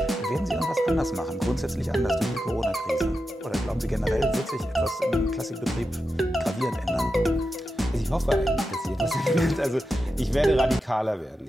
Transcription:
Already playing: B4
0.09 snare, cabasa
0.24 B5, cabasa
0.35 kick, cabasa
0.50 E2 E5, cabasa
0.61 B5, cabasa
0.77 B4, cabasa
0.88 E1 E4, kick, cabasa
1.04 cabasa
1.15 cabasa
1.31 cabasa
1.41 B1, kick, snare, cabasa
1.57 E1, cabasa
1.69 cabasa
1.84 cabasa
1.94 G4, kick, cabasa
2.10 E5, cabasa
2.21 B1, snare, cabasa
2.37 C6, cabasa
2.48 kick, cabasa
2.63 E5, cabasa
2.74 C6, cabasa
2.89 C5, cabasa
3.00 E1 E4, kick, cabasa
3.16 cabasa
3.28 cabasa
3.43 cabasa
3.54 B1, kick, snare, cabasa
3.69 E1, cabasa
3.81 cabasa
3.96 cabasa
4.07 A4, kick, cabasa
4.22 E5, cabasa
4.34 snare, cabasa
4.49 C6, cabasa
4.60 kick, cabasa
4.75 E2 E5, cabasa
4.86 C6, cabasa
5.02 C5, cabasa
5.13 E1 E4, kick, cabasa
5.29 cabasa
5.40 cabasa
5.55 cabasa
5.66 B1, kick, snare, cabasa
5.82 E1, cabasa
5.93 cabasa
6.09 cabasa
6.19 F#4, kick, cabasa
6.34 E5, cabasa
6.46 snare, cabasa
6.61 B5, cabasa
6.72 kick, cabasa
6.88 B1 E5, cabasa
6.99 B5, cabasa
7.14 A1 B4, cabasa
7.25 E1 E4, kick, closed hi-hat, cabasa
7.41 cabasa
7.52 closed hi-hat, cabasa
7.68 closed hi-hat, cabasa
7.79 B1, kick, snare, closed hi-hat, cabasa
7.94 E1, cabasa
8.05 cabasa
8.20 closed hi-hat, cabasa
8.31 G4, kick, closed hi-hat, cabasa
8.47 E5, cabasa
8.58 snare, cabasa, low woodblock
8.73 B5, closed hi-hat, cabasa
8.85 kick, closed hi-hat, cabasa
9.00 E2 E5, cabasa
9.11 B5, cabasa
9.26 B4, closed hi-hat, cabasa
9.37 E1 E4, kick, closed hi-hat, cabasa
9.53 cabasa
9.64 closed hi-hat, cabasa
9.80 closed hi-hat, cabasa
9.91 B1, kick, snare, closed hi-hat, cabasa
10.06 E1, cabasa
10.18 cabasa
10.33 closed hi-hat, cabasa
10.44 G4, kick, closed hi-hat, cabasa
10.59 E5, cabasa
10.71 B1, snare, cabasa

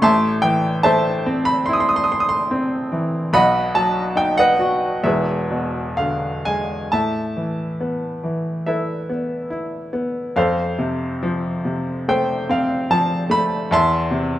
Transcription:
0.02 A1 A2 E5 A5 C6
0.42 E3 G5
0.83 A3 C5 E5 A5
1.26 C4
1.45 B5
1.66 E4 C6
1.73 D#6
1.80 C6
1.89 D#6
1.96 C6
2.04 D#6
2.12 C6
2.20 D#6
2.29 C6
2.51 C4
2.92 E3
3.33 B1 B2 D#5 F#5 B5
3.75 F#3 A5
4.16 D#4 G5
4.38 B4 D#5 F#5
4.59 F#4
5.04 E1 E2 G#4 B4 E5
5.50 B2
5.97 D3 F5
6.45 G#3 G#5
6.92 A2 E5 A5
7.37 E3
7.81 B3
8.24 E3
8.66 E4 A4 B4 E5
9.10 B3
9.50 E4
9.93 B3
10.36 F2 A4 C5 F5
10.79 C3
11.23 F3
11.65 C3
12.08 A3 C5 G5
12.49 C4 F5
12.91 F3 A5
13.30 A3 B5
13.71 E2 E5 A5 C6
14.11 C3

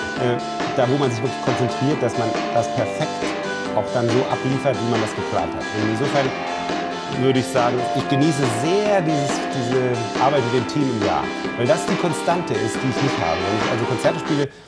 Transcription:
Already playing: D2 D4 E4 G4 A4 B4
0.15 D2 D3 F3 D4 E4 F4 A4, kick, closed hi-hat
0.37 D2 D4 E4 A4, open hi-hat
0.59 D2 F3 D4 E4, kick, snare, closed hi-hat
0.80 D2 D4 E4 G4 A4, open hi-hat
1.03 D2 D3 F3 D4 E4 G4 A4, kick, closed hi-hat
1.24 D2 D4 E4 F4 A4, open hi-hat
1.46 F3 D4 E4 F4 A4, kick, snare, closed hi-hat
1.68 D2 D4 E4 F4 A4, open hi-hat
1.90 D2 D3 F3 D4 E4 G4 A4, kick, closed hi-hat
2.11 D2 D4 E4 F4 A4, open hi-hat
2.32 D2 F3 D4 E4 F4 A4, kick, snare, closed hi-hat
2.54 D2 D4 E4 A4, open hi-hat
2.76 G1 G2 D3 G3 B3 D4 G4, kick, closed hi-hat
2.97 G1 G3 B3 D4 G4 A4, open hi-hat
3.02 F4
3.20 G3 B3 D4 G4, kick, snare, closed hi-hat
3.41 G1 G3 B3 D4 G4 B4, open hi-hat
3.45 G4
3.64 G1 G2 D3 G3 B3 D4 G4 A4, kick, closed hi-hat
3.86 G1 G3 B3 D4 G4, open hi-hat
4.07 G1 G3 B3 D4 G4, kick, snare, closed hi-hat
4.29 G1 G3 B3 D4 E4 G4, open hi-hat
4.51 C2 C3 G3 A#3 E4 G4, kick, closed hi-hat
4.73 C2 A#3 E4 F4 G4 A4, open hi-hat
4.94 G3 A#3 E4, kick, snare, closed hi-hat
4.98 G4
5.16 C2 A#3 E4 G4 A#4, open hi-hat
5.38 C2 C3 G3 A#3 E4 G4 A4, kick, closed hi-hat
5.60 C2 A#3 E4 G4, open hi-hat
5.81 C2 G3 A#3 E4 G4, kick, snare
6.03 C2 A#3 E4 G4, snare
6.14 snare
6.24 F1 F3 C4 F4 G4 A4, kick, crash
6.46 C4 F4 A4, open hi-hat
6.58 F1
6.67 F1 F3 C4 F4 A4, kick, snare, closed hi-hat
6.89 F1 C4 F4 A4, open hi-hat
7.11 F1 F3 C4 F4 G4 A4, kick, closed hi-hat
7.34 F1 C4 F4 A4, open hi-hat
7.55 F1 F3 C4 F4 A4, kick, snare, closed hi-hat
7.77 F1 C4 D4 F4 A4, open hi-hat
7.98 F1 F3 C4 F4 A4, kick, closed hi-hat
8.19 C4 E4 F4 G4 A4, open hi-hat
8.33 F1
8.41 F1 F3 C4 F4 A4, kick, snare, closed hi-hat
8.62 F1 C4 F4 A4, open hi-hat
8.84 F1 F3 C4 F4 G4 A4, kick, closed hi-hat
9.05 F1 C4 D4 F4 A4, open hi-hat
9.28 F1 F3 C4 F4 A4, kick, snare, closed hi-hat
9.50 F1 C4 F4 A4, open hi-hat
9.72 C2 C3 G3 D4 E4 G4, kick, closed hi-hat
9.92 D4 E4 F4 G4 A4, open hi-hat
10.05 C2
10.13 C2 G3 D4 E4 G4, kick, snare, closed hi-hat
10.35 C2 D4 E4 G4 A#4, open hi-hat
10.57 C2 C3 G3 D4 E4 G4 A4, kick, closed hi-hat
10.79 C2 D4 E4 G4, open hi-hat
10.99 C2 G3 D4 E4 G4, kick, snare, closed hi-hat
11.22 C2 D4 E4 G4, open hi-hat
11.44 C2 C3 G3 D4 E4 G4, kick, closed hi-hat
11.65 D4 E4 F4 G4 A4, open hi-hat
11.77 C2
11.87 C2 G3 D4 E4 G4, kick, snare, closed hi-hat
12.08 C2 D4 E4 G4 A#4, open hi-hat
12.31 C2 C3 G3 D4 E4 G4 A4, kick, closed hi-hat
12.52 C2 D4 E4 G4, open hi-hat
12.73 C2 G3 D4 E4 G4, kick, snare
12.94 C2 D4 E4 G4, snare
13.07 snare
13.17 C2 C3 G3 C4 E4 G4, kick, crash
13.38 C4 E4 F4 G4 A4, open hi-hat
13.60 C2 G3 C4 E4 G4, kick, snare, clap, closed hi-hat
13.81 C2 C4 E4 G4 A#4, open hi-hat
14.03 C3 G3 C4 E4 G4 A4, kick, closed hi-hat
14.25 C2 C4 E4 G4, clap, open hi-hat

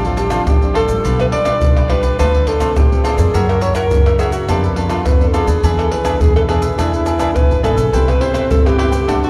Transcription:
Already playing: A1 A2 F3 C4 D4
0.05 F4 A4 C5 D5, pandeiro, shaker
0.17 F4 G4 A4 C5 D5, pandeiro, shaker
0.30 F3 C4 D4 F4 A4 C5 D5, pandeiro, tamborim, shaker, surdo
0.47 A1 A2 G4, pandeiro, tamborim, shaker, surdo
0.62 F3 C4 D4, pandeiro, shaker
0.74 F4 A4 C5 D5, pandeiro, tamborim
0.88 A1 G3 D4 F4 A4 C5 D5, pandeiro, shaker, surdo
1.04 B1 B2 F4 G4 B4 D5, pandeiro, shaker, surdo
1.20 B4, pandeiro, tamborim, shaker
1.31 F4 G4 B4 D5, pandeiro
1.45 G3 D4 F4 G4 B4 D5, pandeiro, tamborim, shaker, surdo
1.61 B1 B2, pandeiro, shaker, surdo
1.76 G4 B4 D5, pandeiro, tamborim, shaker
1.88 G3 D4 F4 G4 B4 D5, pandeiro, tamborim, surdo
2.02 G4 B4 D5, pandeiro, shaker, surdo
2.19 D2 D3 A3 C4 F4 A4 B4 C5 D5, pandeiro, tamborim, shaker, surdo
2.34 A4 C5 D5, pandeiro, shaker
2.47 F4 A4 C5 D5, pandeiro
2.60 A3 C4 F4 A4 C5 D5, pandeiro, tamborim, shaker, surdo
2.76 D2 A2 G4, pandeiro, tamborim, shaker, surdo
2.92 A3 C4 F4, pandeiro, shaker
3.04 F4 G#4 A4 C5 D5, pandeiro, tamborim, shaker
3.17 F2 C#4 E4 A4 A#4 C5 D5, pandeiro, shaker, surdo
3.34 F#2 F#3 F#4 A#4 C#5 E5, pandeiro, shaker, surdo
3.49 A#4, pandeiro, tamborim, shaker
3.61 C#4 E4 F#4 A#4 C#5 E5, pandeiro, shaker
3.75 F#4 A#4 C#5 E5, pandeiro, tamborim, shaker, surdo
3.91 F#2 C#3, pandeiro, shaker, surdo
4.06 C#4 E4 A#4 C#5 E5, pandeiro, tamborim, shaker
4.19 F#4 G#4 A#4 C#5 E5, pandeiro, tamborim, shaker
4.32 F#4 A#4 C#5 E5, pandeiro, shaker, surdo
4.48 F2 F3 B3 D4 F4 G4 A4 B4 D5, pandeiro, tamborim, shaker, surdo
4.63 A4 B4 D5, pandeiro, shaker
4.76 B3 D4 F4 A4 B4 D5, pandeiro
4.90 F4 A4 B4 D5, pandeiro, tamborim, shaker, surdo
5.06 F2 F3 B4, pandeiro, tamborim, shaker, surdo
5.21 B3 D4 A4, pandeiro, shaker
5.27 A4
5.33 F4 G#4 A4 B4 D5, pandeiro, tamborim, shaker
5.47 D#2 B3 D4 G#4 A4 B4 D5, pandeiro, shaker, surdo
5.63 E2 E3 D4 G#4 B4 E5, pandeiro, shaker, surdo
5.79 A4, pandeiro, tamborim, shaker
5.91 D4 G#4 B4 E5, pandeiro
6.04 B3 D4 G#4 B4 E5, pandeiro, tamborim, shaker, surdo
6.20 E2 B2 G#4, pandeiro, shaker, surdo
6.36 G#4 A4 B4 E5, pandeiro, tamborim, shaker
6.48 B3 D4 G#4 B4 E5, pandeiro, tamborim
6.62 G#4 B4 E5, pandeiro, shaker, surdo
6.78 E2 E3 B3 D4 E4 G#4 B4 E5, pandeiro, tamborim, shaker, surdo
6.93 G#4 B4 E5, pandeiro, shaker
7.06 D4 G#4 B4 E5, pandeiro, shaker
7.19 B3 D4 G#4 B4 E5, pandeiro, tamborim, shaker, surdo
7.36 D1 B2 B4, pandeiro, tamborim, shaker, surdo
7.51 E1, pandeiro, shaker
7.63 G#1 B3 D4 G#4 A4 B4 E5, pandeiro, tamborim, shaker
7.77 B1 G#4 B4 E5, pandeiro, shaker, surdo
7.93 C2 C3 B3 C4 E4 G4 B4 C5 G5, pandeiro, shaker, surdo
8.08 B4, pandeiro, tamborim, shaker
8.20 B3 E4 G4 B4 C5 G5, pandeiro
8.33 E4 B4 C5 G5, pandeiro, tamborim, shaker, surdo
8.50 C#2 G2 A4, pandeiro, shaker, surdo
8.65 B3 E4 G4 B4 C5 G5, pandeiro, tamborim, shaker
8.78 E4 G4 B4 C5 G5, pandeiro, tamborim
8.91 A3 C4 F#4 B4 C5 G5, pandeiro, shaker, surdo
9.08 D2 D3 D4 F#4 A4 C5 D5, pandeiro, tamborim, shaker, surdo
9.22 F#4 A4 C5 D5, pandeiro, shaker

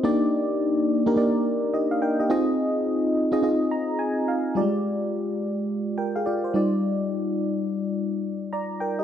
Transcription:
0.03 A#3 D4 D#4 G4 D5
1.06 A#3 D4 D#4 G4 A#4
1.16 A#3 D4 D#4 G4 D5
1.74 G4 D#5
1.91 F5
2.02 A#4 G5
2.19 G4 D#5
2.30 C4 D#4 F4 G#4 D#5
3.32 C4 D#4 F4 G#4 D#5
3.42 C4 D#4 F4 G#4 D#5
3.71 A#5
3.99 G#5
4.28 F5
4.55 G3 F4 G4 D5
4.61 G#3
5.98 A#4 G5
6.16 G#4 F5
6.26 F4 D5
6.44 C5
6.54 G3 D#4 F4 D5
8.53 D5 A#5
8.80 A#4 G5
8.99 G4 D#5

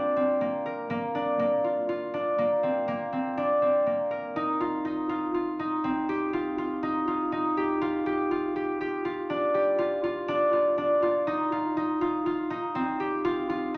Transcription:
Already playing: A#3 C4 D4 F4
0.16 C4
0.41 A#3
0.66 A#4
0.90 A#3
1.15 D4
1.39 A#3
1.64 F4
1.89 F4
2.14 D4
2.38 A#3
2.63 C4
2.88 A#3
3.13 C4
3.37 D4
3.62 C4
3.86 A#3
4.11 A#4
4.36 D#4
4.60 F4
4.85 D#4
5.09 F4
5.34 F4
5.59 D#4
5.84 C4
6.09 G4
6.33 F4
6.58 F4
6.83 D#4
7.08 F4
7.32 D#4
7.57 G4
7.81 F4
8.06 G4
8.31 F4
8.56 G4
8.81 G4
9.05 F4
9.30 D4
9.54 G4
9.79 F4
10.04 F4
10.28 D4
10.53 F4
10.78 D4
11.02 F4
11.27 D#4
11.52 F4
11.77 D#4
12.01 F4
12.26 F4
12.50 D#4
12.75 C4
13.00 G4
13.25 F4
13.49 F4

